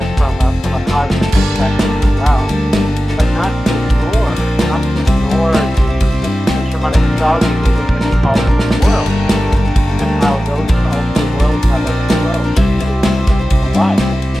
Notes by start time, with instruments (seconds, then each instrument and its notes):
Already playing: fingered electric bass F1, steel-string acoustic guitar F3 C4 F4 A4
0.17 fingered electric bass F1, steel-string acoustic guitar F3 C4 F4 A4, kick, ride
0.29 steel-string acoustic guitar C4 F4 A4
0.40 fingered electric bass F1, kick, ride
0.63 fingered electric bass F1, steel-string acoustic guitar F3 C4 F4 A4, ride
0.74 steel-string acoustic guitar C4 F4 A4
0.87 fingered electric bass F1, steel-string acoustic guitar F3 C4 F4 A4, snare
0.98 steel-string acoustic guitar C4 F4 A4
1.10 fingered electric bass F#1, steel-string acoustic guitar F3 C4 F4 A4, snare
1.21 steel-string acoustic guitar C4 F4 A4, snare
1.31 fingered electric bass G1, accordion G4 A#4 A5, kick, crash
1.35 steel-string acoustic guitar G2 D3 G3 A#3 D4 A4
1.55 fingered electric bass G1, steel-string acoustic guitar G3, ride
1.60 steel-string acoustic guitar A#3 D4 A4
1.79 fingered electric bass G1, steel-string acoustic guitar G2 D3 G3 A#3 D4 A4, snare, ride
2.02 fingered electric bass G1, steel-string acoustic guitar G3 A#3 D4, kick, snare, ride
2.08 steel-string acoustic guitar A4
2.17 steel-string acoustic guitar G3 A#3 D4 A4
2.26 fingered electric bass G1, kick, ride
2.38 steel-string acoustic guitar G3 A#3 D4 A4
2.48 fingered electric bass D2, steel-string acoustic guitar G3 A#3 D4 A4, ride
2.73 fingered electric bass G1, steel-string acoustic guitar G2 D3 G3 A#3 D4 A4, snare, ride
2.86 steel-string acoustic guitar G3 A#3 D4 A4
2.96 ride
3.08 steel-string acoustic guitar G3 A#3 D4 A4, snare
3.19 fingered electric bass A#1, steel-string acoustic guitar A#2 D3 F3 C4 D4 A#4, accordion D5 C6, kick, ride
3.42 steel-string acoustic guitar F3 C4 D4 A#4, ride
3.66 fingered electric bass A#1, steel-string acoustic guitar A#2 D3 F3 C4 D4 A#4, snare, ride
3.87 steel-string acoustic guitar F3 C4 D4 A#4, kick, ride
3.99 steel-string acoustic guitar F3 C4 D4 A#4
4.13 fingered electric bass A#1, kick, ride
4.25 steel-string acoustic guitar F3 C4 D4 A#4
4.36 fingered electric bass A#1, steel-string acoustic guitar F3 C4 D4 A#4, ride
4.59 fingered electric bass D2, steel-string acoustic guitar A#2 D3 F3 C4 D4 A#4, snare, ride
4.71 steel-string acoustic guitar F3 C4 D4 A#4
4.83 ride
4.95 steel-string acoustic guitar F3 C4 D4 A#4, snare
5.05 fingered electric bass C2, steel-string acoustic guitar C3 G3 C4 E4 C5, accordion G4 E5, kick, ride
5.30 fingered electric bass C2, steel-string acoustic guitar G3 C4 E4 C5, ride
5.53 fingered electric bass C2, steel-string acoustic guitar C3 G3 C4 E4 C5, snare, ride
5.74 fingered electric bass C2, steel-string acoustic guitar G3 C4 E4 C5, kick, snare, ride
5.87 steel-string acoustic guitar C4 E4 C5
6.01 fingered electric bass C2, kick, ride
6.11 steel-string acoustic guitar C4 E4 C5
6.22 steel-string acoustic guitar G3 C4 E4 C5, ride
6.27 fingered electric bass G2
6.47 fingered electric bass C2, steel-string acoustic guitar C3 G3 C4 E4 C5, snare, ride
6.59 steel-string acoustic guitar C4 E4 C5
6.71 ride
6.81 steel-string acoustic guitar C4 E4 C5
6.93 fingered electric bass A#1, steel-string acoustic guitar A#2 D3 F3 C4 D4 A#4, accordion A#4 D5 C6, kick, ride
7.17 steel-string acoustic guitar F3 C4 D4 A#4, ride
7.41 fingered electric bass A#1, steel-string acoustic guitar A#2 D3 F3 C4 D4 A#4, snare, ride
7.63 steel-string acoustic guitar F3 C4 D4 A#4, kick, ride
7.75 steel-string acoustic guitar F3 C4 D4 A#4
7.89 fingered electric bass A#1, kick
8.00 steel-string acoustic guitar F3 C4 D4 A#4, snare
8.11 fingered electric bass A#1, steel-string acoustic guitar F3 C4 D4 A#4, kick
8.23 mid tom
8.34 fingered electric bass A#1, steel-string acoustic guitar A#2 D3 F3 C4 D4 A#4, snare
8.47 steel-string acoustic guitar F3 C4 D4 A#4, kick
8.59 snare
8.71 steel-string acoustic guitar F3 C4 D4 A#4, snare
8.82 fingered electric bass G1, steel-string acoustic guitar G2 D3 G3 A#3 D4 A4, accordion A3 G5 A#5, kick, crash
9.06 fingered electric bass G1, steel-string acoustic guitar G3 A#3, ride
9.10 steel-string acoustic guitar D4 A4
9.29 fingered electric bass G1, steel-string acoustic guitar G2 D3 G3 A#3 D4 A4, snare, ride
9.52 fingered electric bass G1, steel-string acoustic guitar G3 A#3 D4, kick, ride
9.57 steel-string acoustic guitar A4
9.65 steel-string acoustic guitar G3 A#3 D4 A4
9.76 fingered electric bass G1, kick, ride
9.88 steel-string acoustic guitar G3 A#3 D4 A4
9.98 fingered electric bass D2, steel-string acoustic guitar G3 A#3 D4 A4, ride
10.21 fingered electric bass A1, steel-string acoustic guitar G2 D3 G3 A#3 D4 A4, snare, ride
10.32 steel-string acoustic guitar G3 A#3 D4 A4
10.46 ride
10.56 steel-string acoustic guitar G3 A#3 D4 A4
10.68 fingered electric bass A#1, steel-string acoustic guitar A#2 D3 F3 C4 D4 A#4, accordion A#4 D5 C6, kick, ride
10.91 steel-string acoustic guitar F3 C4 D4 A#4, ride
11.15 fingered electric bass A#1, steel-string acoustic guitar A#2 D3 F3 C4 D4 A#4, snare, ride
11.40 steel-string acoustic guitar F3 C4 D4 A#4, kick, snare, ride
11.51 steel-string acoustic guitar F3 C4 D4 A#4
11.63 fingered electric bass A#1, kick, ride
11.75 steel-string acoustic guitar F3 C4 D4 A#4
11.86 fingered electric bass A#1, steel-string acoustic guitar F3 C4 D4 A#4, ride
12.08 fingered electric bass A#1, steel-string acoustic guitar A#2 D3 F3 C4 D4 A#4, snare, ride
12.20 steel-string acoustic guitar F3 C4 D4 A#4
12.34 ride
12.44 steel-string acoustic guitar F3 C4 D4 A#4
12.56 fingered electric bass C2, steel-string acoustic guitar C3 G3 C4 E4 C5, accordion G4 E5, kick, ride
12.79 fingered electric bass C2, steel-string acoustic guitar G3 C4 E4 C5, ride
13.03 fingered electric bass C2, steel-string acoustic guitar C3 G3 C4 E4 C5, snare, ride
13.27 fingered electric bass C2, steel-string acoustic guitar G3 C4 E4 C5, kick, snare, ride
13.39 steel-string acoustic guitar C4 E4 C5
13.50 fingered electric bass C2, kick, ride
13.62 steel-string acoustic guitar C4 E4 C5
13.73 fingered electric bass G2, steel-string acoustic guitar G3 C4 E4 C5, ride
13.98 fingered electric bass C2, steel-string acoustic guitar C3 G3 C4 E4 C5, snare, ride
14.11 steel-string acoustic guitar C4 E4 C5
14.22 ride
14.33 steel-string acoustic guitar E4 C5, snare